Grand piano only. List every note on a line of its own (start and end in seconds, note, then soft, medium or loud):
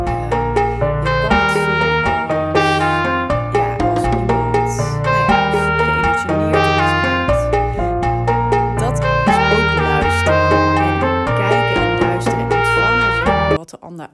0.00 0.22 F3 medium
0.00 0.23 F4 medium
0.00 0.23 F5 medium
0.31 0.72 A#3 medium
0.31 0.72 A#4 medium
0.31 0.72 A#5 medium
0.81 1.22 D3 medium
0.81 1.22 D4 medium
0.81 1.22 D5 medium
1.31 1.71 G3 medium
1.31 1.72 G4 medium
1.31 1.72 G5 medium
1.80 2.21 A#3 medium
1.80 2.21 A#4 medium
1.80 2.21 A#5 medium
2.29 2.50 D#3 medium
2.29 2.50 D#4 loud
2.29 2.50 D#5 medium
2.54 2.96 D#3 medium
2.54 2.96 D#4 medium
2.54 2.96 D#5 medium
3.04 3.25 C4 medium
3.04 3.25 C5 medium
3.04 3.25 C6 medium
3.29 3.70 D4 medium
3.29 3.71 D5 medium
3.29 3.71 D6 medium
3.79 4.20 F3 medium
3.79 4.20 F4 medium
3.79 4.21 F5 medium
4.29 4.70 A#3 medium
4.29 4.70 A#4 medium
4.29 4.70 A#5 medium
4.79 5.20 D3 medium
4.79 5.20 D4 medium
4.79 5.20 D5 medium
5.28 5.69 G3 medium
5.28 5.70 G4 medium
5.28 5.70 G5 medium
5.79 6.20 A#3 medium
5.79 6.20 A#4 medium
5.79 6.20 A#5 medium
6.29 6.49 D#3 medium
6.29 6.49 D#4 medium
6.29 6.49 D#5 medium
6.53 6.94 D#3 medium
6.53 6.94 D#4 medium
6.53 6.94 D#5 medium
7.03 7.24 C4 medium
7.03 7.24 C5 medium
7.03 7.24 C6 medium
7.28 7.69 D4 medium
7.28 7.69 D5 medium
7.28 7.69 D6 medium
7.78 8.19 F3 medium
7.78 8.19 F4 medium
7.78 8.19 F5 medium
8.27 8.68 A#3 medium
8.27 8.69 A#4 medium
8.27 8.69 A#5 medium
8.77 9.18 D3 medium
8.77 9.18 D4 medium
8.77 9.18 D5 medium
9.27 9.68 G3 medium
9.27 9.68 G4 medium
9.27 9.68 G5 medium
9.76 10.18 A#3 medium
9.76 10.18 A#4 medium
9.76 10.18 A#5 medium
10.26 10.47 D#3 medium
10.26 10.47 D#4 loud
10.26 10.47 D#5 medium
10.51 10.92 D#3 medium
10.51 10.92 D#4 medium
10.51 10.93 D#5 medium
11.01 11.22 C4 medium
11.01 11.22 C5 medium
11.01 11.22 C6 medium
11.26 11.67 D4 medium
11.26 11.68 D5 medium
11.26 11.68 D6 medium
11.76 12.17 F3 medium
11.76 12.18 F4 medium
11.76 12.18 F5 medium
12.26 12.47 A#3 medium
12.26 12.47 A#4 medium
12.26 12.47 A#5 medium
12.76 13.17 F3 medium
12.76 13.17 F4 medium
12.76 13.18 A#4 medium
13.27 13.47 G3 medium
13.27 13.47 G4 medium
13.27 13.47 A#4 medium
13.50 13.57 D#3 medium
13.50 13.57 D#4 medium
13.50 13.57 D#5 medium